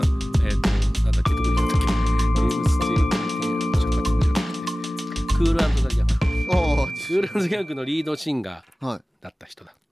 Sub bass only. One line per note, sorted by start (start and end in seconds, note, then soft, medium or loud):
0.20 0.26 G1 soft
0.35 0.59 G1 medium
0.65 0.89 G#1 loud
0.96 1.20 A1 medium
1.26 1.64 A#1 loud
1.74 2.46 A1 loud
2.97 3.08 A#1 medium
3.74 3.98 A#1 loud
4.06 4.19 A1 medium
5.16 5.21 G1 soft
5.30 5.54 G1 medium
5.61 5.85 A1 loud
5.91 6.15 A1 medium
6.22 6.40 A#1 loud
6.53 6.81 A#1 loud